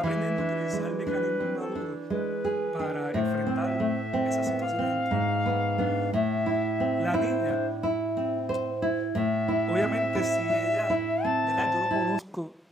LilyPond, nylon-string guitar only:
\new Staff \with { instrumentName = "Nylon-string guitar" } { \time 3/4 \key a \minor \tempo 4 = 59 \tuplet 3/2 { e8 d'8 gis8 d'8 c'8 d'8 gis8 gis'8 d'8 } | \tuplet 3/2 { a,8 c'8 a8 c'8 b8 c'8 gis,8 b8 <b d'>8 } | \tuplet 3/2 { a,8 e'8 c'8 e'8 d'8 e'8 c'8 c''8 e'8 } | \tuplet 3/2 { a,8 e'8 c'8 e'8 d'8 e'8 c'8 c''8 e'8 } | }